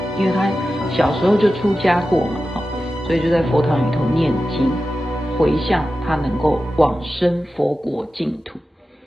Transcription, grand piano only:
0.00 0.78 B1 soft
0.00 0.51 F#2 soft
0.00 0.22 B3 soft
0.00 1.73 D4 soft
0.00 0.10 F#4 soft
0.22 0.70 B3 soft
0.51 1.00 F#2 soft
0.81 3.35 B1 soft
1.11 1.62 B3 soft
1.42 1.93 F#2 soft
1.73 2.26 D4 soft
2.04 2.59 F#4 soft
2.37 2.93 D4 soft
2.73 3.26 B3 soft
3.06 3.39 F#2 soft
3.36 6.71 B1 soft
3.43 6.78 B2 soft
3.50 6.85 B3 soft
3.58 6.92 D4 soft
3.64 6.99 F#4 soft
3.72 7.07 D5 soft

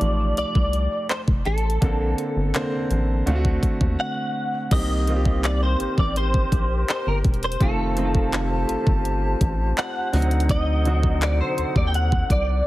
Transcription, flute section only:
4.72 7.58 C4 medium
4.72 7.58 G4 medium
4.72 7.58 A#4 medium
4.72 7.58 C5 medium
7.60 10.11 F4 medium
7.60 10.11 G4 medium
7.60 12.66 C5 medium
7.60 10.11 A5 medium
10.13 12.66 D#4 medium
10.13 12.66 A4 medium
10.13 12.66 F#5 medium

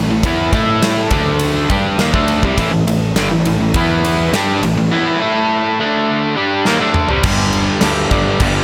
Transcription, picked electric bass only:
0.08 0.22 A1 medium
0.23 0.51 E2 medium
0.53 1.07 A2 loud
1.11 1.66 D2 medium
1.70 1.97 G2 medium
1.98 2.12 D#2 loud
2.13 2.41 D2 medium
2.43 2.57 C2 medium
2.57 2.70 A1 medium
2.71 2.85 A1 medium
2.86 3.13 A1 medium
3.15 3.29 G1 loud
3.30 3.44 A1 medium
3.44 3.58 A1 medium
3.58 3.73 A1 medium
3.74 4.29 E2 loud
4.32 4.59 G2 medium
4.61 4.75 A1 medium
4.76 4.90 A1 medium
7.24 7.67 G1 medium
7.82 8.04 D2 loud
8.11 8.33 G1 medium
8.40 8.62 G1 loud

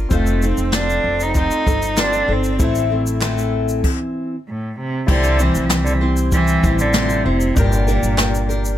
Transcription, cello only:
0.13 0.46 A3 medium
0.44 0.76 C4 medium
0.74 1.24 D4 loud
1.22 1.36 D#4 medium
1.37 2.01 D#4 loud
2.00 2.33 D4 loud
2.32 2.92 C4 medium
4.48 4.76 A2 medium
4.79 5.07 C3 medium
5.10 5.43 D3 loud
5.42 5.68 E3 loud
5.66 5.77 F3 medium
5.75 5.86 E3 medium
5.84 5.95 D3 loud
5.94 6.02 E3 medium
6.34 6.83 E3 loud
6.81 7.27 D3 loud
7.26 7.59 C3 loud
7.58 8.77 A#2 loud

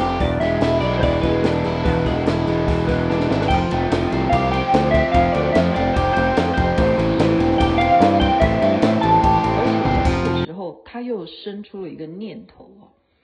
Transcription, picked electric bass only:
0.00 0.19 F1 medium
0.21 0.40 E1 medium
0.41 0.60 E1 medium
0.61 0.80 E1 medium
0.82 1.01 B1 medium
1.04 1.22 E1 medium
1.23 1.42 E1 medium
1.44 1.63 E1 medium
1.66 1.84 E1 medium
1.86 2.04 E1 medium
2.07 2.25 E1 medium
2.28 2.46 E1 medium
2.48 2.66 E1 medium
2.68 2.87 E1 medium
2.89 3.08 E1 medium
3.10 3.29 E1 medium
3.30 3.49 G#1 medium
3.51 3.65 F1 medium
3.72 3.86 F1 medium
3.92 4.06 F1 medium
4.13 4.26 C2 medium
4.33 4.61 C2 medium
4.74 5.02 D2 medium
5.15 5.29 F1 medium
5.35 5.49 D2 medium
5.56 5.70 F2 medium
5.77 5.90 F1 medium
5.97 6.11 F1 medium
6.17 6.31 F1 medium
6.38 6.52 F2 medium
6.58 6.72 F1 medium
6.79 6.93 A1 medium
6.98 7.12 A1 medium
7.18 7.33 A1 medium
7.39 7.53 E1 medium
7.61 7.88 E1 medium
8.00 8.29 G2 medium
8.42 8.56 A1 loud
8.62 8.76 G2 medium
8.82 8.97 A2 medium
9.04 9.18 A1 medium
9.24 9.38 A1 medium
9.45 9.58 A1 medium
9.65 9.79 A2 medium
9.85 9.99 G1 medium
10.05 10.24 F1 medium
10.25 10.44 F1 medium

